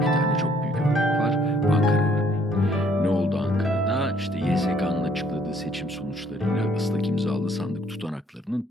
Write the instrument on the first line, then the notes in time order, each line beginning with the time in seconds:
harp
Already playing: C3 E3 A3 C4 F#5
0.01 E4 B5
0.06 A5
0.74 A#2
0.79 D3
0.85 D4
0.90 F4
0.95 G5
1.62 G#2
1.67 D#3
1.73 C4
1.79 F4
1.83 G#5
2.51 G2
2.56 G3
2.62 A#3
2.67 E4
2.72 D5
3.43 G2
3.49 G3
3.54 A#3
3.59 E4
3.65 E5
4.41 D2
4.47 F#3
4.52 B3
4.57 E4
4.63 D5
6.40 A2 G3
6.46 B3 D4